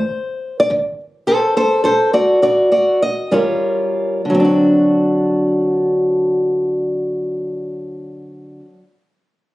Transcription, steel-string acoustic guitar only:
0.00 0.64 A3 medium
0.00 0.59 C5 medium
0.60 0.70 D5 loud
0.70 1.43 D3 medium
1.27 1.55 A4 medium
1.27 1.55 C5 medium
1.57 1.83 A4 medium
1.57 1.84 C5 loud
1.84 2.11 A4 medium
1.84 2.13 C5 medium
2.13 2.40 F#4 medium
2.13 2.42 D5 medium
2.42 2.70 F#4 medium
2.42 2.71 D5 medium
2.72 3.00 F#4 medium
2.72 3.01 D5 medium
3.02 3.33 D#5 loud
3.31 4.18 D#3 medium
3.31 4.21 G3 medium
3.31 4.21 C#4 medium
3.31 4.21 F4 medium
3.31 4.22 A#4 medium
4.25 8.60 D3 medium
4.30 8.65 F#3 medium
4.35 8.70 C4 medium
4.40 8.75 D4 medium
4.45 8.80 F#4 medium

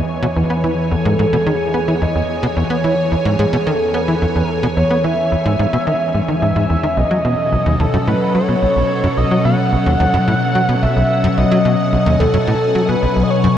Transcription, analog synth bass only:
0.23 0.27 B2 loud
0.36 0.43 E2 medium
0.50 0.57 B3 medium
0.64 0.75 E3 medium
0.91 0.96 E2 medium
1.05 1.16 G#2 loud
1.19 1.26 G#2 loud
1.33 1.37 B2 loud
1.47 1.54 D#3 medium
1.74 1.81 B3 medium
1.88 1.95 E3 medium
2.02 2.06 E2 medium
2.15 2.22 E2 medium
2.43 2.47 B2 loud
2.57 2.64 E2 medium
2.70 2.77 B3 medium
2.84 2.95 E3 medium
3.12 3.16 E2 medium
3.25 3.36 G#2 loud
3.39 3.46 G#2 loud
3.53 3.57 B2 loud
3.67 3.74 D#3 medium
3.94 4.01 B3 medium
4.08 4.15 E3 medium
4.22 4.26 E2 medium
4.36 4.43 E2 medium
4.63 4.67 B2 loud
4.77 4.84 E2 medium
4.91 4.98 B3 medium
5.04 5.15 E3 medium
5.32 5.36 E2 medium
5.45 5.56 G#2 loud
5.59 5.66 G#2 loud
5.73 5.77 B2 loud
5.87 5.94 D#3 medium
6.14 6.21 G#2 medium
6.28 6.35 D#3 medium
6.42 6.53 G#2 medium
6.56 6.66 G#2 medium
6.70 6.77 E2 medium
6.83 6.88 D#3 medium
6.97 7.04 B1 medium
7.11 7.18 F#3 medium
7.25 7.35 B2 medium
7.52 7.56 B1 medium
7.66 7.76 D#2 loud
7.80 7.87 D#2 loud
7.94 7.98 F#2 loud
8.07 8.14 A2 medium
8.35 8.42 F#3 medium
8.49 8.56 B2 medium
8.62 8.66 B1 medium
8.76 8.83 B1 medium
9.04 9.08 F#2 loud
9.17 9.24 B1 medium
9.31 9.38 F#3 medium
9.45 9.55 B2 medium
9.72 9.77 B1 medium
9.86 9.97 D#2 loud
10.00 10.07 D#2 loud
10.14 10.18 F#2 loud
10.28 10.35 A2 medium
10.55 10.62 F#3 medium
10.69 10.76 B2 medium
10.83 10.87 B1 medium
10.96 11.03 B1 medium
11.24 11.28 F#2 loud
11.37 11.44 B1 medium
11.51 11.58 F#3 medium
11.65 11.76 B2 medium
11.93 11.97 B1 medium
12.06 12.17 D#2 loud
12.20 12.27 D#2 loud
12.34 12.38 F#2 loud
12.47 12.54 A2 medium
12.75 12.82 F#3 medium
12.89 12.96 B2 medium
13.03 13.07 B1 medium
13.16 13.23 B1 medium
13.44 13.48 F#2 loud

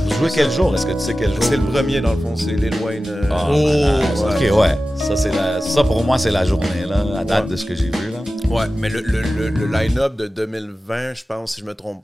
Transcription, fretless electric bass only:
0.44 muted fretless electric bass stroke soft
0.62 1.37 B1 medium
1.42 2.00 B1 medium
2.07 2.65 E2 loud
3.05 muted fretless electric bass stroke medium
3.23 3.98 D#2 loud
4.03 4.61 D2 loud
4.67 5.26 C#2 loud
5.66 muted fretless electric bass stroke soft
5.84 6.78 E2 medium
6.96 7.54 F#1 loud
8.27 muted fretless electric bass stroke soft
8.45 8.57 B1 medium
8.60 8.78 A1 loud
8.78 8.90 G#1 medium
9.09 9.22 B1 medium
9.25 9.41 C#2 loud
9.43 9.55 C#2 medium
9.57 9.86 C#3 medium
9.89 10.01 C#2 medium

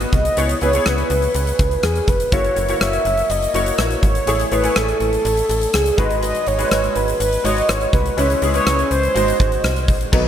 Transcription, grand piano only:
0.00 0.37 B3 medium
0.00 0.39 F#4 medium
0.00 0.38 G#4 medium
0.00 0.39 D#5 medium
0.37 0.52 B3 medium
0.37 0.53 E4 medium
0.37 0.53 G#4 medium
0.37 0.53 C#5 medium
0.61 0.69 B3 medium
0.61 0.69 E4 medium
0.61 0.70 G#4 medium
0.61 0.70 B4 medium
0.73 1.35 B3 medium
0.73 1.36 E4 medium
0.73 1.36 G#4 medium
0.73 1.36 C#5 medium
2.32 2.55 A#3 medium
2.32 2.55 E4 medium
2.32 2.56 F#4 medium
2.32 2.56 C#5 medium
2.68 3.23 A#3 medium
2.68 3.23 E4 medium
2.68 3.23 F#4 medium
2.68 3.23 C#5 medium
3.54 4.00 A#3 medium
3.54 4.01 E4 medium
3.54 4.01 F#4 medium
3.54 4.01 C#5 medium
4.27 4.43 A3 medium
4.27 4.43 E4 medium
4.27 4.43 G#4 medium
4.27 4.43 C#5 medium
4.51 4.59 A3 medium
4.51 4.59 E4 medium
4.51 4.60 G#4 medium
4.51 4.60 C#5 medium
4.63 5.25 A3 medium
4.63 5.26 E4 medium
4.63 5.26 C#5 medium
4.63 5.26 G#5 medium
5.97 6.47 G#3 medium
5.97 6.47 D#4 medium
5.97 6.47 F#4 medium
5.97 6.47 B4 medium
6.58 7.13 G#3 medium
6.58 7.13 D#4 medium
6.58 7.13 F#4 medium
6.58 7.13 B4 medium
7.44 7.91 G#3 medium
7.44 7.91 D#4 medium
7.44 7.91 F#4 medium
7.44 7.91 C#5 medium
8.17 8.33 G#3 medium
8.17 8.33 C#4 medium
8.17 8.33 E4 medium
8.17 8.33 B4 medium
8.42 8.50 G#3 medium
8.42 8.50 C#4 medium
8.42 8.50 E4 medium
8.42 8.50 G#4 medium
8.54 9.13 G#3 medium
8.54 9.15 C#4 medium
8.54 9.16 E4 medium
8.54 9.16 B4 medium
9.14 9.93 G#3 medium
9.14 9.93 D#4 medium
9.14 9.93 F#4 medium
9.14 9.94 C5 medium
10.12 10.28 F#3 medium
10.12 10.28 B3 medium
10.12 10.28 D#4 medium
10.12 10.28 B4 medium

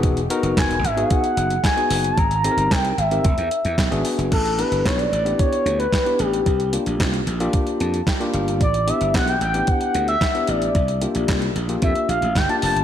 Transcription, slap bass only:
0.00 0.27 E1 medium
0.43 0.53 F#1 medium
0.57 0.77 E1 medium
0.83 1.03 G#1 loud
1.37 1.57 F#1 medium
1.90 2.11 F#1 medium
2.17 2.48 G#1 loud
2.57 2.67 G1 medium
2.71 2.91 C2 loud
2.98 3.18 G#1 loud
3.25 3.35 E1 loud
3.38 3.48 E2 loud
3.65 3.75 E2 loud
3.78 3.88 B1 medium
3.92 4.02 G#1 medium
4.18 4.28 F#1 loud
4.32 4.62 A1 loud
4.71 4.82 G1 medium
4.85 5.05 B1 medium
5.12 5.32 A1 medium
5.66 5.86 D2 medium
6.20 6.40 A1 medium
6.46 6.76 C2 loud
6.87 6.97 A#1 medium
7.00 7.20 C2 medium
7.27 7.47 A#1 loud
7.81 8.00 F2 medium
8.34 8.61 G1 medium
8.61 8.91 A1 loud
9.01 9.11 G1 medium
9.14 9.34 B1 medium
9.41 9.61 A1 loud
9.95 10.15 D2 medium
10.48 10.68 A1 medium
10.75 11.05 C2 loud
11.15 11.25 A#1 medium
11.29 11.49 C2 medium
11.56 11.75 A#1 medium
11.82 11.92 F2 loud
12.09 12.19 A#1 medium
12.22 12.32 A1 medium
12.35 12.46 G1 medium
12.63 12.73 F1 medium
12.76 12.84 G1 medium

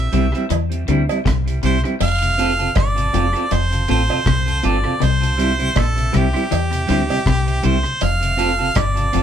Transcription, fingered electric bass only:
0.13 0.33 C2 medium
0.51 0.84 E2 medium
0.89 1.08 D2 loud
1.26 1.60 C2 medium
1.64 1.83 C2 medium
2.01 2.68 F1 loud
2.77 3.10 G1 medium
3.14 3.33 F1 medium
3.52 3.85 F1 loud
3.90 4.09 A1 medium
4.27 4.60 C2 loud
4.65 4.84 G1 loud
5.03 5.69 C2 loud
5.77 6.10 A#1 medium
6.15 6.34 C2 medium
6.53 6.85 E2 medium
6.90 7.09 D2 medium
7.27 7.60 C2 loud
7.65 7.84 C2 medium
8.02 8.69 F1 loud
8.76 9.10 G1 medium
9.15 9.23 F1 medium

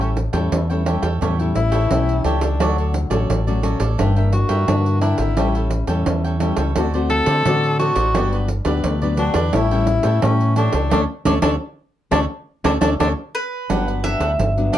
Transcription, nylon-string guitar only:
0.00 0.49 A2 medium
0.00 0.15 G3 medium
0.00 0.16 C#4 medium
0.00 0.16 E4 medium
0.33 0.63 G3 medium
0.33 0.63 C#4 medium
0.33 0.64 E4 medium
0.53 1.18 E3 medium
0.71 0.82 G3 medium
0.71 0.82 C#4 medium
0.71 0.82 E4 medium
0.87 1.07 G3 medium
0.87 1.07 C#4 medium
0.87 1.07 E4 medium
1.22 1.88 A2 medium
1.22 1.32 G3 medium
1.22 1.32 C#4 medium
1.22 1.32 E4 medium
1.40 1.86 G3 medium
1.40 1.86 C#4 medium
1.40 1.86 E4 medium
1.91 2.57 E3 medium
1.91 2.35 G3 medium
1.91 2.36 C#4 medium
1.91 2.36 E4 medium
2.61 3.26 D3 medium
2.61 3.07 F#3 medium
2.61 3.07 A3 medium
3.11 3.41 F#3 medium
3.11 3.41 A3 medium
3.11 3.41 C#4 medium
3.30 3.95 A2 soft
3.47 3.59 F#3 medium
3.47 3.59 A3 medium
3.47 3.59 C#4 medium
3.63 3.84 F#3 medium
3.63 3.84 A3 medium
3.63 3.84 C#4 medium
3.98 4.65 G2 medium
3.98 4.10 E3 medium
3.98 4.11 A#3 medium
3.98 4.11 D4 medium
4.16 4.63 E3 medium
4.16 4.63 A#3 medium
4.16 4.63 D4 medium
4.68 5.34 D3 medium
4.68 5.32 E3 medium
4.68 5.32 A#3 medium
4.68 5.32 D4 medium
5.38 6.04 A2 medium
5.38 5.84 G3 medium
5.38 5.84 C#4 medium
5.38 5.85 E4 medium
5.88 6.35 G3 medium
5.88 6.36 C#4 medium
5.88 6.36 E4 medium
6.08 6.73 E3 soft
6.41 6.71 G3 medium
6.41 6.71 C#4 medium
6.41 6.71 E4 medium
6.76 7.42 D3 medium
6.76 6.87 A3 medium
6.76 6.87 C4 medium
6.76 6.87 F#4 medium
6.95 7.41 A3 medium
6.95 7.41 C4 medium
6.95 7.41 F#4 medium
7.46 8.12 A2 medium
7.46 7.91 A3 medium
7.46 7.91 C4 medium
7.46 7.91 F#4 medium
8.15 8.81 G2 medium
8.15 8.48 F#3 medium
8.15 8.48 B3 medium
8.15 8.48 D4 medium
8.65 8.95 F#3 medium
8.65 8.96 B3 medium
8.65 8.96 D4 medium
8.84 9.50 D3 medium
9.02 9.14 F#3 medium
9.02 9.14 B3 medium
9.02 9.14 D4 medium
9.18 9.39 F#3 medium
9.18 9.39 B3 medium
9.18 9.39 D4 medium
9.54 10.20 A2 soft
9.54 9.66 G3 soft
9.54 9.66 C#4 medium
9.54 9.66 E4 medium
9.71 10.18 G3 medium
9.71 10.18 C#4 medium
9.71 10.18 E4 medium
10.23 10.89 E3 medium
10.23 10.68 G3 medium
10.23 10.68 C#4 medium
10.23 10.68 E4 medium
10.92 11.03 A3 loud
10.92 11.03 C#4 loud
10.92 11.03 D4 loud
11.25 11.37 A3 loud
11.25 11.37 C#4 loud
11.25 11.37 D4 loud
11.42 11.54 A3 medium
11.42 11.54 C#4 loud
11.42 11.54 D4 medium
12.11 12.23 A3 loud
12.11 12.23 C#4 loud
12.11 12.23 D4 loud
12.64 12.76 A3 medium
12.64 12.76 C#4 loud
12.64 12.76 D4 loud
12.81 12.93 A3 loud
12.81 12.93 C#4 medium
12.81 12.93 D4 loud
13.00 13.11 A3 medium
13.00 13.11 C#4 medium
13.00 13.11 D4 medium
13.70 14.36 G2 medium
13.70 13.99 F#3 medium
13.70 13.99 B3 medium
13.70 14.00 D4 medium
14.04 14.51 F#3 medium
14.04 14.51 B3 soft
14.04 14.51 D4 medium
14.39 14.78 D3 medium
14.57 14.78 F#3 medium
14.57 14.78 B3 medium
14.57 14.78 D4 medium

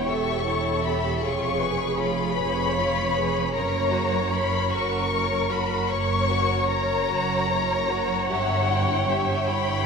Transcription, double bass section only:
0.08 1.10 E1 medium
1.24 2.25 F1 medium
2.38 3.40 F1 medium
3.54 4.59 F#1 medium
4.73 5.77 F#1 medium
5.90 6.95 F#1 medium
7.09 8.15 F#1 soft
8.29 9.34 G1 medium
9.48 9.86 G1 medium

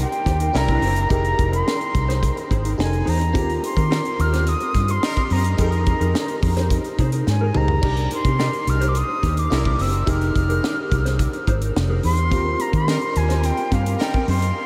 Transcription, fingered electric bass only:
0.26 0.49 D#2 medium
0.54 0.77 C2 medium
0.82 1.05 F#1 medium
1.10 1.33 F1 loud
1.39 1.61 F1 medium
1.95 2.29 C2 medium
2.51 2.73 G#1 medium
2.79 3.01 F1 medium
3.07 3.35 E2 medium
3.35 3.58 D#2 loud
3.76 3.99 D#3 medium
4.19 4.53 D#2 loud
4.74 4.97 G2 medium
5.31 5.54 F#2 medium
5.59 5.93 F2 medium
6.00 6.12 F2 medium
6.43 6.77 F2 medium
6.99 7.22 C3 medium
7.27 7.50 G#2 medium
7.55 7.78 C#2 medium
7.83 8.06 C2 loud
8.25 8.48 C3 loud
8.67 9.01 C2 medium
9.23 9.46 D#2 medium
9.51 9.74 C2 loud
9.79 10.02 F#1 medium
10.07 10.30 F1 loud
10.36 10.58 F1 loud
10.92 11.26 C2 medium
11.47 11.70 G#1 medium
11.76 11.99 F1 loud
12.04 12.31 E2 medium
12.31 12.54 D#2 loud
12.73 12.96 D#3 medium
13.16 13.50 D#2 loud
13.72 13.94 G2 medium
14.28 14.50 F#2 loud

